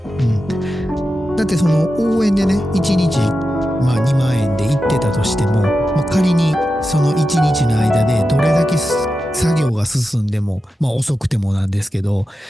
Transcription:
\new Staff \with { instrumentName = "Grand piano" } { \time 3/4 \key b \minor \tempo 4 = 75 << { r2. | r2. | b'4 d''4 g''4 | \tuplet 3/2 { fis''4 e''8~ e''8 d''4 } b'4 | } \\ { fis,,8 fis8 d'8 fis'8 d''8 fis'8 | fis,,8 e8 cis'8 e'8 cis''8 e'8 | b,,8 fis8 d'8 fis'8 b'8 fis'8 | d,8 fis8 b8 fis'4 fis'8 | } >> }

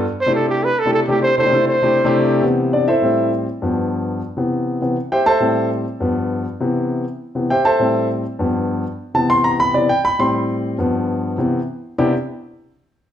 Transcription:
<<
  \new Staff \with { instrumentName = "Trumpet" } { \time 4/4 \key c \major \tempo 4 = 201 r8 c''8 a'8 g'8 b'8 a'8 a'8 g'8 | c''8 c''4 c''2 r8 | r1 | r1 |
r1 | r1 | r1 | r1 |
r1 | r1 | r1 | }
  \new Staff \with { instrumentName = "Grand piano" } { \time 4/4 \key c \major r8. <c a d' e' g'>4. r8 <c a d' e' g'>8 r16 <c a d' e' g'>8~ | <c a d' e' g'>16 r16 <c a d' e' a'>16 <c a d' e' g'>16 <c a d' e' a'>8. r16 <c a d' e' g'>8 r16 <c a d' e' g'>4~ <c a d' e' g'>16 | r4 <d' d''>8 <e' a' c'' e''>4. r4 | r1 |
r4 <g' c'' e'' g''>8 <a' c'' e'' a''>4. r4 | r1 | r4 <g' c'' e'' g''>8 <a' c'' e'' a''>4. r4 | r2 r8 a''8 c'''8 bes''8 |
b''8 d''8 g''8 b''8 c'''2 | r1 | <c b d' e' g'>8 r2. r8 | }
  \new Staff \with { instrumentName = "Grand piano" } { \clef bass \time 4/4 \key c \major r1 | r1 | <c e b>4. r8 <a, g c'>4. r8 | <g, f b>2 r8 <c e b>4. |
<c e b>8 r4. <a, g c'>4. r8 | <g, f b>4. r8 <c e b>4. r8 | r8 <c e b>8 r4 <a, g c'>4. r8 | <g, f b>4. r4 <c e b>4.~ |
<c e b>8 <c e b>8 r4 <a, g c'>2 | <g, f b>2 <c e b>8 r4. | r1 | }
>>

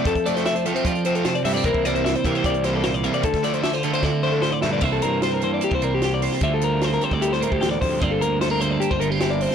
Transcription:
<<
  \new Staff \with { instrumentName = "Clean electric guitar" } { \time 4/4 \key c \mixolydian \tempo 4 = 151 a'8 d''16 c''16 e''16 c''16 a'16 c''16 d''8 c''16 a'16 c''16 d''16 e''16 d''16 | bes'8 d''16 c''16 e''16 c''16 bes'16 c''16 d''8 c''16 a'16 c''16 d''16 e''16 d''16 | a'8 d''16 c''16 e''16 c''16 a'16 c''16 d''8 c''16 a'16 c''16 d''16 e''16 d''16 | e''16 a'16 bes'8 c''16 bes'16 c''16 d''16 g'16 c''16 bes'16 g'16 g'16 d''16 c''8 |
e''16 a'16 bes'8 c''16 bes'16 c''16 d''16 g'16 c''16 bes'16 g'16 g'16 d''16 c''8 | d''16 a'16 bes'8 c''16 bes'16 c''16 d''16 g'16 c''16 bes'16 g'16 g'16 d''16 c''8 | }
  \new Staff \with { instrumentName = "Clean electric guitar" } { \time 4/4 \key c \mixolydian << { r8 a8 e'8 a16 c'16 f'4. g16 a16 | <e bes c' e'>8 bes8 e'8 c'8 g'2 | r8 a8 d'16 f'16 a16 c'16 e'2 | <e bes c' e'>8 bes8 c'8 bes8 d'16 e'16 c'8 g'8 c'8 |
<d g c' f'>8 g8 c'8 g8 e'8 c'4. | <d bes c' f'>8 bes8 a16 c'16 bes8 d'16 f'16 a16 c'16 e'8 c'8 | } \\ { r4. f4. c4 | c4. e4. bes,8 c8 | d,4. d4. a,8 bes,8 | c4. e4 c4. |
d,4. d4 a,8 e,8 f,8 | g,4. d4 d4. | } >> }
  \new Staff \with { instrumentName = "Overdriven electric guitar" } { \clef bass \time 4/4 \key c \mixolydian <c f a c'>8 <c f a c'>8 r8 <c f a c'>8 r8 <c f a c'>8 r8 <c f a c'>8 | r8 <c g bes e'>8 r8 <c g bes e'>8 r8 <c g bes e'>8 r8 <c g bes e'>8 | r8 <d f a d'>8 r8 <d f a d'>8 r8 <d f a d'>8 r8 <d f a d'>8 | r1 |
r1 | r1 | }
  \new Staff \with { instrumentName = "Fingered electric bass" } { \clef bass \time 4/4 \key c \mixolydian f,16 f4.~ f16 f4. g,8 | c,16 c,4~ c,16 c8 c,2 | d,16 d4.~ d16 d4. g,8 | c,8 g,4.~ g,16 c,4.~ c,16 |
d,4.~ d,16 d,4 d,8. d,8 | g,,8 d,4.~ d,16 g,,4.~ g,,16 | }
  \new DrumStaff \with { instrumentName = "Drums" } \drummode { \time 4/4 <hh bd>16 <hh bd>16 hh16 <hh sn>16 <hh sn>16 hh16 hh16 hh16 <hh bd>16 hh16 hh16 hh16 <hh sn>16 hh16 hho8 | <hh bd>16 bd16 <hh sn>16 hh16 <hh sn>16 hh16 <hh bd>16 hh16 <hh bd>16 hh16 <hh sn>8 <hh sn>16 hh16 hh16 hh16 | <hh bd>16 <hh bd sn>16 <hh sn>16 hh16 <hh sn>16 <hh sn>16 hh16 hh16 <bd sn>4 sn8 sn8 | <cymc bd>8 hh8 <hh sn>8 hh8 hh16 bd16 hh8 <hh sn>8 hho16 sn16 |
<hh bd>8 hh8 <hh sn>16 sn16 hh16 bd16 hh16 sn16 hh16 bd16 <hh sn>8 <hho bd>8 | <hh bd>8 hh8 <hh sn>8 hh8 hh16 bd16 hh8 <hh sn>8 hho16 sn16 | }
>>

